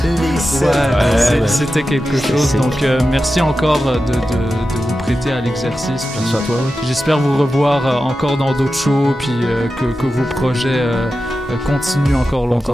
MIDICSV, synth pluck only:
0, 0, Header, 1, 2, 480
1, 0, Start_track
1, 0, Key_signature, 4, "minor"
1, 0, Tempo, 377358
1, 1895, Time_signature, 4, 2, 24, 8
1, 15683, End_track
2, 0, Start_track
2, 0, Title_t, "Synth pluck"
2, 0, Program_c, 0, 84
2, 0, Note_on_c, 0, 49, 101
2, 225, Note_on_c, 0, 52, 85
2, 456, Note_on_c, 0, 56, 92
2, 693, Note_on_c, 0, 61, 85
2, 933, Note_on_c, 0, 64, 107
2, 1156, Note_off_c, 0, 49, 0
2, 1171, Note_on_c, 0, 49, 74
2, 1402, Note_off_c, 0, 52, 0
2, 1418, Note_on_c, 0, 52, 94
2, 1635, Note_off_c, 0, 56, 0
2, 1651, Note_on_c, 0, 56, 81
2, 1881, Note_off_c, 0, 49, 0
2, 1895, Note_off_c, 0, 61, 0
2, 1896, Note_on_c, 0, 49, 97
2, 2111, Note_off_c, 0, 52, 0
2, 2126, Note_on_c, 0, 52, 85
2, 2135, Note_off_c, 0, 64, 0
2, 2357, Note_off_c, 0, 56, 0
2, 2372, Note_on_c, 0, 56, 94
2, 2608, Note_on_c, 0, 61, 89
2, 2855, Note_on_c, 0, 64, 109
2, 3079, Note_off_c, 0, 49, 0
2, 3094, Note_on_c, 0, 49, 81
2, 3323, Note_off_c, 0, 52, 0
2, 3338, Note_on_c, 0, 52, 90
2, 3564, Note_off_c, 0, 56, 0
2, 3579, Note_on_c, 0, 56, 88
2, 3812, Note_off_c, 0, 61, 0
2, 3815, Note_off_c, 0, 49, 0
2, 3815, Note_off_c, 0, 64, 0
2, 3817, Note_off_c, 0, 52, 0
2, 3818, Note_off_c, 0, 56, 0
2, 3818, Note_on_c, 0, 47, 103
2, 4057, Note_on_c, 0, 51, 82
2, 4296, Note_on_c, 0, 54, 98
2, 4530, Note_on_c, 0, 59, 81
2, 4768, Note_on_c, 0, 63, 105
2, 5002, Note_off_c, 0, 47, 0
2, 5017, Note_on_c, 0, 47, 77
2, 5239, Note_off_c, 0, 51, 0
2, 5255, Note_on_c, 0, 51, 93
2, 5483, Note_off_c, 0, 54, 0
2, 5498, Note_on_c, 0, 54, 88
2, 5711, Note_off_c, 0, 47, 0
2, 5726, Note_on_c, 0, 47, 93
2, 5733, Note_off_c, 0, 59, 0
2, 5959, Note_off_c, 0, 51, 0
2, 5972, Note_off_c, 0, 63, 0
2, 5975, Note_on_c, 0, 51, 89
2, 6205, Note_off_c, 0, 54, 0
2, 6220, Note_on_c, 0, 54, 97
2, 6465, Note_on_c, 0, 59, 91
2, 6692, Note_on_c, 0, 63, 106
2, 6911, Note_off_c, 0, 47, 0
2, 6926, Note_on_c, 0, 47, 75
2, 7159, Note_off_c, 0, 51, 0
2, 7175, Note_on_c, 0, 51, 86
2, 7396, Note_off_c, 0, 54, 0
2, 7411, Note_on_c, 0, 54, 85
2, 7651, Note_off_c, 0, 47, 0
2, 7652, Note_on_c, 0, 49, 98
2, 7654, Note_off_c, 0, 54, 0
2, 7654, Note_off_c, 0, 63, 0
2, 7655, Note_off_c, 0, 51, 0
2, 7661, Note_off_c, 0, 59, 0
2, 7902, Note_on_c, 0, 52, 81
2, 8132, Note_on_c, 0, 56, 86
2, 8372, Note_on_c, 0, 61, 82
2, 8614, Note_on_c, 0, 64, 104
2, 8837, Note_off_c, 0, 49, 0
2, 8852, Note_on_c, 0, 49, 75
2, 9084, Note_off_c, 0, 52, 0
2, 9100, Note_on_c, 0, 52, 89
2, 9316, Note_off_c, 0, 56, 0
2, 9331, Note_on_c, 0, 56, 78
2, 9562, Note_off_c, 0, 49, 0
2, 9574, Note_off_c, 0, 61, 0
2, 9577, Note_on_c, 0, 49, 90
2, 9792, Note_off_c, 0, 52, 0
2, 9807, Note_on_c, 0, 52, 79
2, 9815, Note_off_c, 0, 64, 0
2, 10040, Note_off_c, 0, 56, 0
2, 10056, Note_on_c, 0, 56, 93
2, 10290, Note_on_c, 0, 61, 88
2, 10536, Note_on_c, 0, 64, 101
2, 10760, Note_off_c, 0, 49, 0
2, 10775, Note_on_c, 0, 49, 81
2, 11001, Note_off_c, 0, 52, 0
2, 11016, Note_on_c, 0, 52, 85
2, 11242, Note_off_c, 0, 56, 0
2, 11258, Note_on_c, 0, 56, 84
2, 11493, Note_off_c, 0, 61, 0
2, 11496, Note_off_c, 0, 49, 0
2, 11496, Note_off_c, 0, 52, 0
2, 11496, Note_off_c, 0, 64, 0
2, 11497, Note_off_c, 0, 56, 0
2, 11497, Note_on_c, 0, 47, 99
2, 11738, Note_on_c, 0, 51, 76
2, 11975, Note_on_c, 0, 54, 94
2, 12210, Note_on_c, 0, 59, 78
2, 12448, Note_on_c, 0, 63, 105
2, 12683, Note_off_c, 0, 47, 0
2, 12698, Note_on_c, 0, 47, 72
2, 12920, Note_off_c, 0, 51, 0
2, 12936, Note_on_c, 0, 51, 90
2, 13166, Note_off_c, 0, 54, 0
2, 13181, Note_on_c, 0, 54, 88
2, 13395, Note_off_c, 0, 47, 0
2, 13410, Note_on_c, 0, 47, 95
2, 13413, Note_off_c, 0, 59, 0
2, 13643, Note_off_c, 0, 51, 0
2, 13652, Note_off_c, 0, 63, 0
2, 13658, Note_on_c, 0, 51, 86
2, 13884, Note_off_c, 0, 54, 0
2, 13899, Note_on_c, 0, 54, 94
2, 14144, Note_on_c, 0, 59, 90
2, 14373, Note_on_c, 0, 63, 103
2, 14593, Note_off_c, 0, 47, 0
2, 14609, Note_on_c, 0, 47, 77
2, 14842, Note_off_c, 0, 51, 0
2, 14857, Note_on_c, 0, 51, 83
2, 15079, Note_off_c, 0, 54, 0
2, 15094, Note_on_c, 0, 54, 83
2, 15332, Note_off_c, 0, 47, 0
2, 15335, Note_off_c, 0, 54, 0
2, 15335, Note_off_c, 0, 63, 0
2, 15337, Note_off_c, 0, 51, 0
2, 15337, Note_on_c, 0, 49, 99
2, 15340, Note_off_c, 0, 59, 0
2, 15585, Note_on_c, 0, 52, 82
2, 15683, Note_off_c, 0, 49, 0
2, 15683, Note_off_c, 0, 52, 0
2, 15683, End_track
0, 0, End_of_file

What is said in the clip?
Les Ouais, c'était quelque chose. Donc, euh, merci encore de, de, de vous prêter à l'exercice. Puis Merci à toi. J'espère vous revoir encore dans d'autres shows, puis euh, que, que vos projets euh, euh, continuent encore On longtemps.